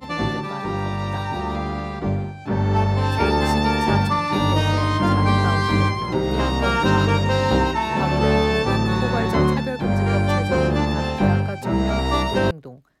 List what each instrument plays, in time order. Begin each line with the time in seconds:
Already playing: violin A5
0.09 bandoneon D4 D5
0.17 double bass A1, upright piano A1 A2 D3 A3 C4 F#4, string section C4 D4 F#4
0.43 bandoneon G3 G4
0.62 upright piano G1 G2 D3 G3 A#3 F4, double bass G1, string section A#3 F4 G4, violin A#5
1.30 upright piano D2 D3 G3 A#3 F4, double bass D2, string section A#3 F4 G4
1.55 violin F5
2.01 upright piano G1 G2 D3 G3 A#3 F4, double bass G1, string section A#3 F4 G4, violin G5
2.45 upright piano G1 G2 D3 A3 A#3, double bass G1, string section G4 A4, violin A5
2.50 upright piano G4
2.73 bandoneon A3 A4
2.96 bandoneon C4 C5
3.16 upright piano D2 D3 A3 A#3, double bass D2, bandoneon A#3 A#4, string section G4 A4
3.20 upright piano G4
3.41 bandoneon C4 C5
3.64 bandoneon A#3 A#4
3.86 upright piano G1 G2 D3 A3 A#3 G4, double bass G1, string section A#3 G4 A4
4.10 bandoneon D4 D5
4.30 upright piano G1 G2 D#3 G3 A#3, double bass G1, string section A#3 D#4 G4, violin A#5
4.34 upright piano G4
4.56 bandoneon D#4 D#5
4.78 violin C6
4.98 upright piano G1 G2 D#3 G3 A#3 G4, double bass G1, string section A#3 D#4 G4
5.02 bandoneon F4 F5
5.25 bandoneon G4 G5
5.67 upright piano G1 G2 D#3 G3 A#3 G4, double bass G1, string section A#3 D#4 G4
5.92 double bass A#1
5.96 upright piano A1
6.01 upright piano A#1
6.08 upright piano B1 D#3
6.12 upright piano C2 C3 A#3 C4 G4, double bass C2, string section A#3 C4 D#4, violin A#5
6.38 bandoneon C4 C5
6.61 bandoneon A#3 A#4
6.80 double bass G1, upright piano G1 G2 D#3 A#3 C4, string section A#3 C4 D#4
6.84 bandoneon C4 C5, upright piano G4
7.07 bandoneon A#3 A#4
7.28 bandoneon C4 C5
7.49 double bass C2, upright piano C2 C3 D#3 A#3 C4 G4, string section A#3 C4 D#4
7.72 double bass C2, bandoneon A3 A4
7.79 upright piano B1
7.84 upright piano C2
7.90 upright piano C#2
7.95 upright piano D2 D3 A3 C4 F#4, double bass D2, string section F#3 C4 D4, violin A5
8.20 bandoneon A3 A4
8.63 double bass A1, upright piano A1 A2 D3 A3 C4, string section F#3 C4 D4, bandoneon G3 G4
8.68 upright piano F#4
8.87 bandoneon F#3 F#4
9.33 upright piano D2 D3 A3 C4 F#4, double bass D2, string section F#3 C4 D4, violin C6
9.57 violin A5
9.79 double bass G1, upright piano G1 G2 D3 G3 A#3 F4, string section G3 A#3 F4, violin G5
10.05 bandoneon A#3 A#4
10.27 bandoneon D4 D5
10.48 double bass D2, upright piano D2 D3 G3 A#3, string section G3 A#3 F4, bandoneon C4 C5
10.53 upright piano F4
10.73 bandoneon D4 D5, violin A5
10.97 bandoneon C4 C5
11.18 double bass G1, upright piano G1 G2 D3 G3 A#3 F4, string section G3 A#3 F4, violin G5
11.63 upright piano C2 C3 G3 A#3, double bass C2, string section A#3 C4 E4, violin A#5
11.67 upright piano E4
11.88 bandoneon A#3 A#4
12.11 bandoneon D4 D5
12.32 double bass G1, upright piano G1 G2 C3 G3 A#3, string section A#3 C4 E4, bandoneon C4 C5
12.36 upright piano E4